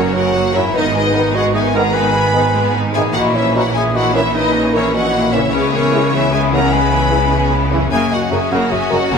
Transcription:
Already playing: double bass section F#1, harp F#2 F#3 C#4 F#4 C#5, cello section F#2, viola section F#3 A#3, violin section A#3 F#4 C#5, clarinet C#4, flute A#4
0.13 viola section C#3 F#3, violin section C#4 A#4 F#5, clarinet F#4, flute C#5
0.34 viola section F#3 A#3, violin section A#3 F#4
0.53 trombone section F#2 F#3, harp G#2, viola section C#3 F#3, french horn section C#4 A#4, violin section C#4 A#4 E5, clarinet E4, flute C#5
0.61 harp B3
0.66 harp D#4
0.70 viola section D#3 B3, violin section D#4, harp B4, flute B4
0.75 double bass section G#1, cello section G#2, clarinet D#4, violin section D#5
0.93 viola section G#3, violin section B3 G#4, flute B4
0.97 clarinet D#4, violin section D#5
1.13 trombone section G#2 D#3, viola section D#3 B3, french horn section B3 B4, violin section D#4
1.33 viola section G#3, violin section B3 G#4, clarinet F#4, flute D#5
1.37 violin section F#5
1.53 viola section D#3 B3, violin section D#4 G#5, clarinet G#4, flute E5
1.74 trombone section G#2 D#3, viola section G#3, french horn section B3 B4, violin section B3 G#4 A#5, clarinet A#4, flute F#5
1.93 viola section D#3 B3, violin section D#4 B5, clarinet B4, flute G#5
2.13 viola section G#3, violin section B3 G#4
2.33 trombone section G#2 D#3, viola section D#3 B3, french horn section B3 B4, violin section D#4
2.54 viola section G#3, violin section B3 G#4
2.73 viola section D#3 B3, violin section D#4
2.93 trombone section G#2 D#3, viola section G#3, french horn section B3 B4, violin section B3 G#4 G#5, clarinet G#4, flute E5
2.97 harp A#2
3.02 harp C#4
3.06 harp E3
3.11 cello section A#2, viola section E3 A#3, violin section F#5, harp A#5
3.16 double bass section A#1, violin section A#3 E4, clarinet F#4, flute D#5
3.33 viola section E3 C#4, violin section C#4 E5, clarinet E4, flute C#5
3.53 trombone section A#2 E3, viola section E3 A#3, violin section A#3 E4 F#5, french horn section C#4 A#4, clarinet F#4, flute D#5
3.74 viola section E3 C#4, violin section C#4 G#5, clarinet G#4, flute E5
3.94 viola section E3 A#3, violin section A#3 E4 F#5, clarinet F#4, flute D#5
4.13 trombone section A#2 E3, viola section E3 C#4, french horn section C#4 A#4, violin section C#4 E5, clarinet E4, flute C#5
4.34 viola section E3 A#3, violin section A#3 E4 D#5, clarinet D#4, flute B4
4.53 viola section E3 C#4, violin section C#4
4.73 trombone section A#2 E3, viola section E3 A#3, violin section A#3 E4 C#5, french horn section C#4 A#4, clarinet C#4, flute A#4
4.94 viola section E3 C#4, violin section C#4 F#5, clarinet F#4, flute D#5
5.13 viola section E3 A#3, violin section A#3 E4
5.32 trombone section A#2 E3, harp C#3, viola section E3 C#4, violin section C#4 E5, french horn section C#4 A#4, clarinet E4, flute C#5
5.40 harp C#4
5.44 harp E4
5.49 violin section B3 E4 C#5, harp G#4, flute G#4
5.54 double bass section C#2, cello section C#3, viola section G#3, clarinet C#4
5.73 viola section E3 B3, violin section C#4 G#4 C#5, clarinet C#4, flute A#4
5.92 trombone section C#3 E3, viola section G#3, violin section B3 E4, french horn section C#4 G#4
6.13 viola section E3 B3, violin section C#4 G#4 E5, clarinet E4, flute C#5
6.32 viola section G#3, violin section B3 E4 G#5, clarinet G#4, flute E5
6.51 trombone section C#3 E3, viola section E3 B3, french horn section C#4 G#4, violin section C#4 G#4 A#5, flute F#5
6.56 clarinet A#4
6.72 viola section G#3, violin section B3 E4 B5, clarinet B4, flute G#5
6.93 viola section E3 B3, violin section C#4 G#4
7.10 trombone section C#3 E3, viola section G#3, violin section B3 E4, french horn section C#4 G#4
7.32 viola section E3 B3, violin section C#4 G#4
7.51 viola section G#3, violin section B3 E4
7.71 trombone section C#3 E3, viola section E3 B3, french horn section C#4 G#4, violin section C#4 G#4
7.75 harp F#2
7.80 harp C#4
7.84 harp F#4
7.89 cello section F#2, viola section C#3 A#3, violin section C#4 F#4 G#5, harp A#4, flute E5
7.93 double bass section F#1, clarinet G#4
8.12 clarinet F#4, flute D#5, violin section F#5
8.30 double bass section F#1, cello section F#2, trombone section C#3 F#3, viola section C#3, french horn section C#4 A#4, clarinet G#4, flute E5, violin section G#5
8.51 double bass section F#1, cello section F#2, viola section C#3 A#3, clarinet A#4, flute F#5, violin section A#5
8.70 double bass section F#1, cello section F#2, viola section C#3 F#3, clarinet G#4, flute E5, violin section G#5
8.90 double bass section F#1, cello section F#2, viola section C#3, trombone section C#3 F#3, french horn section C#4 A#4, clarinet F#4, flute D#5
8.95 violin section F#5
9.11 double bass section F#1, cello section F#2, viola section C#3 A#3, clarinet A#4, flute F#5, violin section A#5

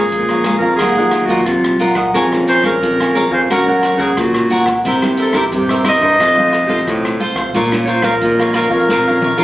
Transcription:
Already playing: nylon-string guitar G#3 C#4 F4, clarinet G#4
0.12 baritone saxophone A#2, nylon-string guitar F3, kick, closed hi-hat
0.29 cavaquinho C#5 F5 A#5, cross-stick, closed hi-hat
0.44 nylon-string guitar G#3 C#4 F4, cavaquinho G#4 C#5 F5 A#5, cross-stick, closed hi-hat
0.58 baritone saxophone F2, clarinet A#4, cavaquinho A#5, kick
0.62 cavaquinho C#5 F5
0.76 baritone saxophone D#2, nylon-string guitar D#3, cavaquinho F4, clarinet G#4, kick, cross-stick, closed hi-hat
0.80 nylon-string guitar F#3 A#3 F4, cavaquinho A#4 D#5 F#5
0.97 nylon-string guitar F#3 A#3 F4, cavaquinho A#4 D#5 F#5
1.11 cavaquinho F4 A#4 D#5 F#5, cross-stick, closed hi-hat
1.25 baritone saxophone A#2, nylon-string guitar F#3 A#3, cavaquinho F4, clarinet F#4, kick, closed hi-hat
1.29 nylon-string guitar F4, cavaquinho A#4 D#5 F#5
1.46 nylon-string guitar A#2, baritone saxophone C3, clarinet F4, kick, cross-stick, closed hi-hat
1.64 cross-stick
1.79 nylon-string guitar F#3 A#3 F4, cavaquinho F4 A#4 D#5 F#5, closed hi-hat
1.95 cavaquinho A#4 D#5 F#5, kick, cross-stick
2.14 baritone saxophone F2, nylon-string guitar F3 A#3 C#4 G#4, cavaquinho A#4 C#5 F5 G#5, kick, closed hi-hat
2.32 nylon-string guitar A#3 C#4 G#4, cross-stick
2.47 cavaquinho A#4 C#5 F5 G#5, clarinet C5, closed hi-hat
2.64 nylon-string guitar A#3 C#4 G#4, cavaquinho A#4 C#5 F5 G#5, clarinet A#4, kick, cross-stick
2.83 baritone saxophone F2, nylon-string guitar F3, kick, closed hi-hat
3.00 cavaquinho C#5 F5 G#5, cross-stick, closed hi-hat
3.14 nylon-string guitar A#3 C#4 G#4, cavaquinho A#4 C#5 F5 G#5, closed hi-hat
3.29 baritone saxophone F2, cavaquinho C#5 F5 G#5, kick
3.33 clarinet C5
3.49 baritone saxophone F#2, nylon-string guitar F#3 A#3 C#4 F#4, cavaquinho F#4 A#4 C#5 F#5, clarinet A#4, kick, cross-stick, closed hi-hat
3.67 nylon-string guitar A#3 C#4 F#4, cavaquinho A#4 C#5 F#5, closed hi-hat
3.83 cavaquinho F#4 A#4 C#5 F#5, cross-stick, closed hi-hat
3.96 baritone saxophone C#3, nylon-string guitar A#3 C#4 F#4, cavaquinho F#4 A#4 C#5 F#5, clarinet G#4, kick
4.17 baritone saxophone A#2, nylon-string guitar C#3, clarinet F#4, kick, cross-stick, closed hi-hat
4.34 cross-stick, closed hi-hat
4.50 nylon-string guitar A#3 C#4 F#4, cavaquinho F#4 A#4 C#5 F#5, closed hi-hat
4.66 cavaquinho A#4 C#5 F#5, kick, cross-stick
4.85 nylon-string guitar C3 A#3 E4 G4, baritone saxophone C3, cavaquinho E4 A#4 C5 E5, kick, closed hi-hat
5.02 nylon-string guitar A#3 E4 G4, cross-stick, closed hi-hat
5.17 cavaquinho E4 A#4 C5 E5, closed hi-hat
5.21 clarinet A4
5.32 nylon-string guitar A#3 E4 G4, cavaquinho E4 A#4 C5 E5, kick, cross-stick, closed hi-hat
5.37 clarinet G4
5.51 nylon-string guitar G2, baritone saxophone C3, kick, closed hi-hat
5.57 clarinet G4
5.69 cavaquinho A#4 C5 E5, cross-stick, closed hi-hat
5.84 nylon-string guitar A#3 E4 G4, cavaquinho E4 A#4 C5 E5, cross-stick, closed hi-hat
5.89 clarinet D#5
5.99 baritone saxophone G2, cavaquinho A#4 C5 E5, kick
6.18 baritone saxophone F2, nylon-string guitar F3 A3 C4 F4, cavaquinho F4 A4 C5 F5, kick, cross-stick, closed hi-hat
6.37 nylon-string guitar A3 C4 F4, cavaquinho A4 C5 F5
6.52 cavaquinho F4 A4 C5 F5, cross-stick, closed hi-hat
6.66 baritone saxophone C3, nylon-string guitar A3 C4 F4, cavaquinho F4 A4 C5 F5, kick, closed hi-hat
6.87 baritone saxophone A2, nylon-string guitar C3, kick, cross-stick, closed hi-hat
7.05 cross-stick
7.20 nylon-string guitar A3 C4 F4, cavaquinho F4 A4 C5 F5, closed hi-hat
7.36 cavaquinho A4 C5 F5, kick, cross-stick
7.54 nylon-string guitar A#2 A#3 C#4 F4, baritone saxophone A#2, cavaquinho F4 A#4 C#5 F5, kick, closed hi-hat
7.72 nylon-string guitar A#3 C#4 F4, cross-stick
7.85 cavaquinho F4 A#4 C#5 F5, clarinet C#5, closed hi-hat
7.90 clarinet C5
8.02 nylon-string guitar A#3 C#4 F4, cavaquinho F4 A#4 C#5 F5, clarinet A#4, kick, cross-stick
8.21 nylon-string guitar F2, baritone saxophone A#2, kick, closed hi-hat
8.40 cavaquinho A#4 C#5 F5, cross-stick, closed hi-hat
8.54 nylon-string guitar A#3 C#4 F4, cavaquinho F4 A#4 C#5 F5, clarinet A#4, cross-stick, closed hi-hat
8.68 baritone saxophone F2, cavaquinho C#5 F5, kick
8.72 cavaquinho A#4, clarinet A#4
8.89 baritone saxophone F2, nylon-string guitar A#2, cavaquinho F4 A#4 C#5 F5, kick, snare
9.08 nylon-string guitar A#3 C#4 F4, cavaquinho A#4 C#5 F5
9.22 cavaquinho F4 A#4 C#5 F5, high tom
9.38 baritone saxophone F2, nylon-string guitar A#3 C#4, cavaquinho F4 A#4 C#5 F5

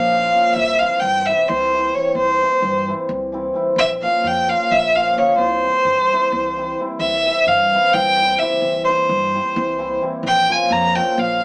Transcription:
Already playing: upright bass A#1, hammered dulcimer F3, violin F5
0.13 hammered dulcimer F3 A#3 C#4 F4
0.34 hammered dulcimer F3 A#3 C#4 F4
0.54 upright bass C2, violin E5
0.79 hammered dulcimer E3 G3 C4 E4, violin F5
1.00 upright bass G2, violin G5
1.26 hammered dulcimer E3 G3 C4 E4, violin E5
1.49 upright bass C2, violin C5
1.72 hammered dulcimer E3 G3 C4 E4
1.94 hammered dulcimer E3 G3 C4 E4, violin C#5
2.15 upright bass C2, violin C5
2.42 hammered dulcimer E3 G3 C4 E4
2.62 upright bass G2
2.88 hammered dulcimer E3 G3 C4 E4
3.09 upright bass C2
3.32 hammered dulcimer E3 G3 C4 E4
3.54 hammered dulcimer E3 G3 C4 E4
3.76 upright bass A#1, violin E5
4.02 hammered dulcimer F3 A#3 C#4 F4, violin F5
4.24 upright bass F2, violin G5
4.47 hammered dulcimer F3 A#3 C#4 F4, violin F5
4.71 upright bass A#1, violin E5
4.95 hammered dulcimer F3 A#3 C#4 F4, violin F5
5.16 hammered dulcimer F3 A#3 C#4 F4, violin C#5
5.38 upright bass C2, violin C5
5.63 hammered dulcimer E3 G3 C4 E4
5.85 upright bass G2
6.12 hammered dulcimer E3 G3 C4 E4
6.32 upright bass C2
6.57 hammered dulcimer E3 G3 C4 E4
6.79 hammered dulcimer E3 G3 C4 E4
7.00 upright bass C2, violin E5
7.25 hammered dulcimer E3 G3 C4 E4
7.47 upright bass G2, violin F5
7.73 hammered dulcimer E3 G3 C4 E4
7.93 upright bass C2, violin G5
8.20 hammered dulcimer E3 G3 C4 E4
8.39 hammered dulcimer E3 G3 C4 E4, violin E5
8.61 upright bass C2
8.85 hammered dulcimer E3 G3 C4, violin C5
8.89 hammered dulcimer E4
9.09 upright bass G2
9.34 hammered dulcimer E3 G3 C4 E4
9.56 upright bass C2
9.78 hammered dulcimer E3 G3 C4 E4
10.02 hammered dulcimer E3 G3 C4 E4
10.23 upright bass A#1
10.27 violin G5
10.48 hammered dulcimer F3 A#3 C#4 F4, violin G#5
10.70 upright bass F2, violin A#5
10.95 hammered dulcimer F3 A#3 C#4 F4, violin G5
11.18 upright bass A#1, violin F5
11.41 hammered dulcimer F3

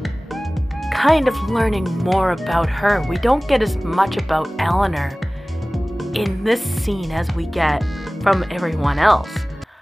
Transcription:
Already playing: fm electric piano E3 G#3 B3 D#4, ambient pad C#4 D#4 G#4 A#4, string machine C#5 C#6, impact
0.05 finger snap, kick, closed hi-hat
0.20 ambient pad D#5
0.30 fm electric piano E3 G#3 B3 D#4, flute G#5, cross-stick, open hi-hat
0.45 analog synth bass E2, closed hi-hat
0.57 analog synth bass C#2, kick, closed hi-hat
0.71 flute G#5, finger snap, closed hi-hat, high conga
0.83 analog synth bass C#2, open hi-hat
0.96 closed hi-hat
1.08 finger snap, kick, closed hi-hat
1.22 flute C#6, closed hi-hat, high conga
1.34 analog synth bass C#2, open hi-hat
1.48 flute B5, closed hi-hat, low conga
1.59 analog synth bass G#1, fm electric piano B2 D#3 F#3 A#3, kick, closed hi-hat
1.74 analog synth bass D#2, closed hi-hat
1.86 cross-stick, open hi-hat
2.00 closed hi-hat, low conga
2.12 finger snap, kick, closed hi-hat
2.37 fm electric piano B2 D#3 F#3 A#3, flute D#5, open hi-hat
2.51 analog synth bass B1, closed hi-hat, high conga
2.64 analog synth bass G#1, finger snap, kick, closed hi-hat
2.78 closed hi-hat, high conga
2.89 analog synth bass G#1, flute F#5, open hi-hat
3.03 closed hi-hat, low conga
3.15 finger snap, kick, open hi-hat
3.29 closed hi-hat
3.41 analog synth bass G#1, open hi-hat
3.55 closed hi-hat
3.66 analog synth bass E2, fm electric piano G3 B3 D4 F#4, ambient pad E4, kick, closed hi-hat
3.81 analog synth bass B1, closed hi-hat
3.93 cross-stick, open hi-hat
4.06 ambient pad B4, closed hi-hat, low conga
4.19 finger snap, kick, closed hi-hat
4.44 fm electric piano G3 B3 D4 F#4, cross-stick, open hi-hat
4.59 analog synth bass G2, closed hi-hat
4.70 analog synth bass E2, kick, closed hi-hat
4.84 finger snap, closed hi-hat, high conga
4.96 analog synth bass E2, open hi-hat
5.10 closed hi-hat
5.22 finger snap, kick, closed hi-hat
5.36 closed hi-hat, high conga
5.48 analog synth bass E2, open hi-hat
5.62 closed hi-hat, low conga
5.73 analog synth bass D#2, fm electric piano F#3 A#3 C#4 F4, ambient pad D#4, kick, closed hi-hat
5.88 analog synth bass A#1, closed hi-hat
5.94 ambient pad F5
6.00 cross-stick, open hi-hat, high conga
6.13 closed hi-hat, low conga
6.26 finger snap, kick, closed hi-hat
6.40 ambient pad A#4
6.51 fm electric piano F#3 A#3 C#4 F4, open hi-hat
6.65 analog synth bass F#2, closed hi-hat, high conga
6.77 analog synth bass D#2, finger snap, kick, closed hi-hat
6.91 closed hi-hat, high conga
7.03 analog synth bass D#1, open hi-hat
7.17 analog synth bass D#2, closed hi-hat, low conga
7.29 finger snap, kick, open hi-hat
7.43 fm electric piano F#3 A#3 C#4 F4, closed hi-hat
7.55 analog synth bass C#2, open hi-hat
7.69 closed hi-hat
7.80 analog synth bass C#2, fm electric piano E3 G#3 B3 D#4, ambient pad C#4, muted trumpet G#4, string machine C#5 C#6, kick, closed hi-hat
7.95 analog synth bass G#1, closed hi-hat
8.07 cross-stick, open hi-hat
8.20 closed hi-hat, low conga
8.26 ambient pad D#5
8.32 muted trumpet G#4, finger snap, kick, closed hi-hat
8.38 ambient pad G#4
8.58 fm electric piano E3 G#3 B3 D#4, open hi-hat
8.72 analog synth bass E2, closed hi-hat
8.84 analog synth bass C#2, muted trumpet E4, kick, closed hi-hat
8.98 finger snap, closed hi-hat, high conga
9.10 analog synth bass C#2, open hi-hat
9.24 muted trumpet E4, closed hi-hat
9.36 finger snap, kick, closed hi-hat
9.50 closed hi-hat, high conga

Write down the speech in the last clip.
kind of learning more about her. We don't get as much about Elinor in this scene as we get from everyone else.